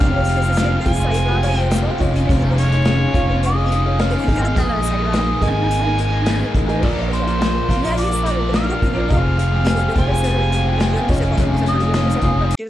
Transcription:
Already playing: F5
0.00 F1 F2 C3 F3 G#3 C4 F4 G4 F5, kick, closed hi-hat
0.28 F3 G#3 C4 F4, closed hi-hat
0.44 F3 G#3 C4 F4 G4
0.57 F2 C3 F3 G#3 C4 F4 G4, snare, closed hi-hat
0.85 F1 F3 G#3 C4 F4 G#4 F5 G#5, kick, closed hi-hat
1.00 F3 G#3 C4 F4
1.14 closed hi-hat
1.28 F3 G#3 C4 F4 G4
1.43 F3 G#3 C4 F4 G4, closed hi-hat
1.57 F3 G#3 C4 F4 G5
1.71 F2 C3 F3 G#3 C4, snare, closed hi-hat
1.75 F4 G4
1.87 F3 G#3 C4 F4
1.98 F1 F3 C#4 D#4 F4 G#4 C#5 D#5, kick, closed hi-hat
2.02 G#3 D#4 F4 G#4
2.16 G#3 C#4 F4, closed hi-hat
2.29 F1 F2 D#3 F3 G#3 C#4 D#4 F4 G#4, kick, closed hi-hat
2.56 F3 G#3 C#4 F4 C#5, closed hi-hat
2.71 G#3 C#4 D#4 F4 G#4, closed hi-hat
2.85 F2 D#3 F3 G#3 C#4 D#4 F4 G#4, snare, closed hi-hat
3.13 F1 F3 G#3 C#4 D#4 F4 G#4 C#5 F5, kick, closed hi-hat
3.28 G#3 C#4 F4
3.43 D#5, closed hi-hat
3.55 G#3 C#4 D#4 F4 G#4
3.70 F3 G#3 C#4 D#4 F4 G#4, closed hi-hat
3.75 D#5
3.85 G#3 C#4 D#4 F4 G#4
3.98 F2 D#3 F3 G#3 C#4 D#4 G#4, snare, closed hi-hat
4.02 F4 F5
4.13 G#3 C#4 F4
4.28 G#1 G#3 A#3 D#4 G#4 A#4 D#5, kick, closed hi-hat
4.40 A#3 D#4 G#4
4.54 A#1 G#3 A#3 D#4 G#4, kick, closed hi-hat
4.61 D#5
4.82 G#3 A#3 D#4 G#4, closed hi-hat
4.97 A#3 D#4 G#4
5.12 G#3 A#3 D#4 G#4, snare, closed hi-hat
5.17 A#3
5.41 G#1 G#3 A#3 D#4 G#4 A#4 D#5, kick, closed hi-hat
5.45 G#5
5.55 A#3 D#4 G#4
5.71 closed hi-hat
5.82 A#3 D#4 G#4
5.96 G#3 A#3 D#4 G#4, closed hi-hat
6.12 A#3 D#4 G#4
6.24 G#3 A#3 D#4 G#4, snare, closed hi-hat
6.40 A#3 D#4 G#4
6.54 A1 G#3 A#3 D#4 G#4, kick, closed hi-hat
6.67 A#3 D#4 G#4 A#4 D#5, closed hi-hat
6.80 A#1 A#2 D3 F3 A#3 D4 F4 A#4 D5, kick, crash
6.84 F4 A#4
7.12 F3 A#3 D4 A#4 C5, closed hi-hat
7.26 F3 A#3 D4 F4 A#4, closed hi-hat
7.39 A#2 D3 F3 A#3 D4 F4 A#4, snare, closed hi-hat
7.69 A#1 F3 A#3 D4 F4 A#4 F5, kick, closed hi-hat
7.85 F3 A#3 D4 A#4
7.97 D5, closed hi-hat
8.10 A#3 D4 F4 A#4
8.14 F3
8.25 F3 A#3 D4 F4 A#4 D5, closed hi-hat
8.38 F3 A#3 D4 F4 A#4
8.53 A#2 D3 F3 A#3 D4 F4 A#4 F5, snare, closed hi-hat
8.66 F3 A#3 D4 A#4
8.80 A#1 F3 A#3 D4 F4, kick, closed hi-hat
8.94 F3 A#3 D4 F4 A#4 D5
9.08 F1 F2 C3 F3 G#3 C4 F4 G#4, kick, closed hi-hat
9.13 G#3 C4 F4 F5
9.37 F3 C4 F4 G#4, closed hi-hat
9.51 F3 G#3 C4 F4 G4 G#4
9.63 F2 C3 F3 G#3 C4 G4, snare, closed hi-hat
9.68 F4 G#4
9.94 F1 F3 G#3 C4 F4 G4 G#4 G#5, kick, closed hi-hat
9.98 C5
10.06 F3 G#3 F4 G4 G#4
10.11 C4
10.24 closed hi-hat
10.36 F3 G#3 C4 F4 G4 G#4
10.51 F3 G#3 C4 F4 G4 G#4, closed hi-hat
10.64 F3 G#3 C4 G4
10.68 C4 F4 G#4
10.77 F2 C3 G#3 G4, snare, closed hi-hat
10.81 F3 C4 F4 G#4
10.96 C4 F4 G#4
11.07 F1 F3 G#3 C#4 D#4 F4 G#4 C#5 D#5, kick, closed hi-hat
11.12 D#4 F4
11.23 C#4 F4 G#4, closed hi-hat
11.37 F1 F2 D#3 F3 G#3 C#4 D#4 F4 G#4, kick, closed hi-hat
11.65 F3 C#4 F4 G#4 D#5, closed hi-hat
11.79 C#4 D#4 F4 G#4, closed hi-hat
11.83 G#3
11.94 F2 D#3 F3 G#3 C#4 D#4 F4 G#4, snare, closed hi-hat
12.21 F1 F3 G#3 C#4 D#4 F4 G#4 C#5 F5, kick, closed hi-hat
12.38 C#4 F4 G#4
12.51 closed hi-hat

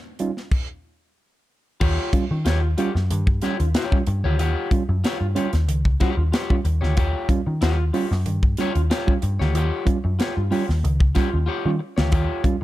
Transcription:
0.19 G3 C#4 D#4 F4, closed hi-hat
0.37 snare
0.51 kick, crash
1.80 D#2 D#3 F4 G4 C#5, kick, crash
2.13 G3 C#4 F4, muted picked electric bass stroke, kick, closed hi-hat
2.31 D#3 C#4 F4, muted clean electric guitar stroke
2.45 D#2 F4 G4 C#5, snare, closed hi-hat
2.63 muted clean electric guitar stroke
2.77 G3 C#4 F4 G4 C#5, closed hi-hat
2.95 F#2, muted clean electric guitar stroke, snare
3.10 G2 D#3, closed hi-hat
3.27 muted clean electric guitar stroke, kick
3.42 G3 C#4 F4 G4 C#5, snare, closed hi-hat
3.60 D#2 C#4 F4, muted clean electric guitar stroke, closed hi-hat
3.74 F4 G4 C#5, snare, closed hi-hat
3.92 G3 C#4 F4, kick
4.07 G2, muted clean electric guitar stroke, closed hi-hat
4.23 D2 D#3 F4 G4 C#5
4.39 D#2 D#3 F4 G4 C#5, closed hi-hat
4.71 G3 C#4 F4, kick, closed hi-hat
4.89 F#2 C#4 F4, muted clean electric guitar stroke
5.04 F4 G4 C#5, snare, closed hi-hat
5.20 G2, muted clean electric guitar stroke
5.35 G3 C#4 F4 G4 C#5, closed hi-hat
5.53 D#2, muted clean electric guitar stroke, snare, closed hi-hat
5.68 C#2 D#3, closed hi-hat
5.85 muted clean electric guitar stroke, kick
6.00 G3 C#4 F4 G4 C#5, kick, snare, closed hi-hat
6.17 D#2 C#4 F4, muted clean electric guitar stroke
6.32 F4 G4 C#5, snare, closed hi-hat
6.50 G3 C#4 F4, kick
6.65 D#2, muted clean electric guitar stroke, closed hi-hat
6.81 D2 D#3 F4 G4 C#5, snare
6.97 D#2 D#3 F4 G4 C#5, kick, closed hi-hat
7.29 G3 C#4 F4, muted picked electric bass stroke, kick, closed hi-hat
7.46 D#3 C#4 F4, muted clean electric guitar stroke
7.61 D#2 F4 G4 C#5, snare, closed hi-hat
7.79 muted clean electric guitar stroke
7.93 G3 C#4 F4 G4 C#5, open hi-hat
8.11 F#2, muted clean electric guitar stroke, snare
8.26 G2 D#3, closed hi-hat
8.43 muted clean electric guitar stroke, kick
8.57 G3 C#4 F4 G4 C#5, snare, closed hi-hat
8.75 D#2 C#4 F4, muted clean electric guitar stroke, closed hi-hat
8.90 F4 G4 C#5, snare, closed hi-hat
9.07 G3 C#4 F4, kick
9.22 G2, muted clean electric guitar stroke, closed hi-hat
9.39 D2 D#3 F4 G4 C#5, snare
9.54 D#2 D#3 F4 G4 C#5, closed hi-hat
9.86 G3 C#4 F4, kick, closed hi-hat
10.04 F#2 C#4 F4, muted clean electric guitar stroke
10.19 F4 G4 C#5, snare, closed hi-hat
10.36 G2, muted clean electric guitar stroke
10.51 G3 C#4 F4 G4 C#5, open hi-hat
10.68 D#2, muted clean electric guitar stroke, snare
10.84 C#2 D#3, closed hi-hat
11.00 muted clean electric guitar stroke, kick
11.15 G3 C#4 F4 G4 C#5, kick, snare, closed hi-hat
11.32 D#2 C#4 F4, muted clean electric guitar stroke
11.46 F4 G4 C#5
11.65 D#3 G3 C#4 F4
11.79 muted clean electric guitar stroke
11.97 D2 D#3 F4 G4 C#5, snare
12.12 D#2 D#3 F4 G4 C#5, kick, closed hi-hat
12.44 G3 C#4 F4, muted picked electric bass stroke, kick, closed hi-hat

